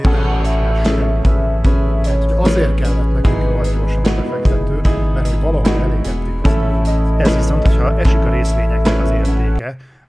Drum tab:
CC |x-------|--------|--------|
HH |-xxxxxxx|xxxxxxxx|xxxxxxxx|
SD |--o---o-|--o---o-|--o---o-|
BD |o--oo---|o--oo---|o--oo---|